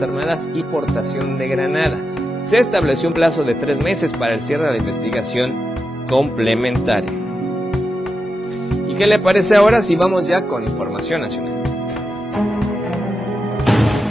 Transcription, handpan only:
0, 0, Header, 1, 2, 480
1, 0, Start_track
1, 0, Tempo, 652884
1, 640, Time_signature, 3, 2, 24, 8
1, 10297, End_track
2, 0, Start_track
2, 0, Title_t, "Handpan"
2, 0, Program_c, 0, 114
2, 0, Note_on_c, 0, 54, 71
2, 0, Note_on_c, 0, 66, 63
2, 404, Note_off_c, 0, 66, 0
2, 614, Note_off_c, 0, 54, 0
2, 645, Note_on_c, 0, 54, 72
2, 646, Note_on_c, 0, 61, 77
2, 1124, Note_on_c, 0, 66, 75
2, 1125, Note_off_c, 0, 61, 0
2, 1604, Note_on_c, 0, 61, 77
2, 1605, Note_off_c, 0, 66, 0
2, 1845, Note_off_c, 0, 61, 0
2, 1845, Note_on_c, 0, 68, 67
2, 2059, Note_off_c, 0, 54, 0
2, 2076, Note_on_c, 0, 59, 80
2, 2086, Note_off_c, 0, 68, 0
2, 2088, Note_on_c, 0, 52, 75
2, 2321, Note_off_c, 0, 59, 0
2, 2326, Note_on_c, 0, 64, 60
2, 2564, Note_on_c, 0, 59, 74
2, 2567, Note_off_c, 0, 64, 0
2, 2806, Note_off_c, 0, 59, 0
2, 2806, Note_on_c, 0, 64, 61
2, 3287, Note_off_c, 0, 64, 0
2, 3500, Note_off_c, 0, 52, 0
2, 3523, Note_on_c, 0, 59, 74
2, 3528, Note_on_c, 0, 52, 72
2, 4006, Note_off_c, 0, 59, 0
2, 4010, Note_on_c, 0, 64, 68
2, 4489, Note_off_c, 0, 64, 0
2, 4491, Note_on_c, 0, 59, 70
2, 4729, Note_off_c, 0, 59, 0
2, 4735, Note_on_c, 0, 66, 61
2, 4939, Note_off_c, 0, 52, 0
2, 4967, Note_on_c, 0, 54, 72
2, 4971, Note_off_c, 0, 66, 0
2, 4975, Note_on_c, 0, 61, 74
2, 5211, Note_off_c, 0, 61, 0
2, 5218, Note_on_c, 0, 66, 63
2, 5452, Note_off_c, 0, 66, 0
2, 5453, Note_on_c, 0, 61, 70
2, 5690, Note_off_c, 0, 61, 0
2, 5692, Note_on_c, 0, 66, 61
2, 6169, Note_off_c, 0, 66, 0
2, 6377, Note_off_c, 0, 54, 0
2, 6402, Note_on_c, 0, 54, 69
2, 6410, Note_on_c, 0, 61, 76
2, 6884, Note_on_c, 0, 66, 70
2, 6887, Note_off_c, 0, 61, 0
2, 7362, Note_on_c, 0, 61, 73
2, 7363, Note_off_c, 0, 66, 0
2, 7602, Note_off_c, 0, 61, 0
2, 7602, Note_on_c, 0, 68, 65
2, 7812, Note_off_c, 0, 54, 0
2, 7839, Note_on_c, 0, 59, 80
2, 7842, Note_off_c, 0, 68, 0
2, 7843, Note_on_c, 0, 52, 74
2, 8077, Note_on_c, 0, 64, 63
2, 8080, Note_off_c, 0, 59, 0
2, 8317, Note_on_c, 0, 59, 75
2, 8319, Note_off_c, 0, 64, 0
2, 8558, Note_off_c, 0, 59, 0
2, 8564, Note_on_c, 0, 64, 66
2, 9041, Note_off_c, 0, 64, 0
2, 9250, Note_off_c, 0, 52, 0
2, 9276, Note_on_c, 0, 59, 84
2, 9279, Note_on_c, 0, 56, 74
2, 9756, Note_off_c, 0, 59, 0
2, 9762, Note_on_c, 0, 68, 69
2, 10239, Note_off_c, 0, 68, 0
2, 10243, Note_on_c, 0, 63, 70
2, 10297, Note_off_c, 0, 56, 0
2, 10297, Note_off_c, 0, 63, 0
2, 10297, End_track
0, 0, End_of_file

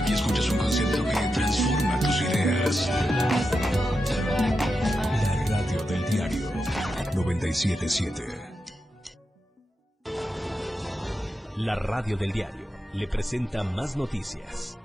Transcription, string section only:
0, 0, Header, 1, 2, 480
1, 0, Start_track
1, 0, Tempo, 431655
1, 319, Time_signature, 4, 2, 24, 8
1, 13923, End_track
2, 0, Start_track
2, 0, Title_t, "String section"
2, 0, Program_c, 0, 48
2, 0, Note_on_c, 0, 52, 77
2, 0, Note_on_c, 0, 59, 72
2, 0, Note_on_c, 0, 68, 89
2, 280, Note_off_c, 0, 68, 0
2, 281, Note_off_c, 0, 52, 0
2, 321, Note_on_c, 0, 50, 80
2, 321, Note_on_c, 0, 66, 89
2, 4116, Note_off_c, 0, 59, 0
2, 4122, Note_off_c, 0, 50, 0
2, 4122, Note_off_c, 0, 66, 0
2, 4160, Note_on_c, 0, 57, 68
2, 4161, Note_on_c, 0, 49, 76
2, 4161, Note_on_c, 0, 66, 85
2, 7961, Note_off_c, 0, 57, 0
2, 7962, Note_off_c, 0, 49, 0
2, 7962, Note_off_c, 0, 66, 0
2, 8002, Note_on_c, 0, 50, 77
2, 8002, Note_on_c, 0, 59, 70
2, 8002, Note_on_c, 0, 66, 84
2, 11802, Note_off_c, 0, 50, 0
2, 11802, Note_off_c, 0, 59, 0
2, 11802, Note_off_c, 0, 66, 0
2, 13923, End_track
0, 0, End_of_file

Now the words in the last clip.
Aquí escuchas un concepto que transforma tus ideas. La radio del diario 977. La radio del diario le presenta más noticias.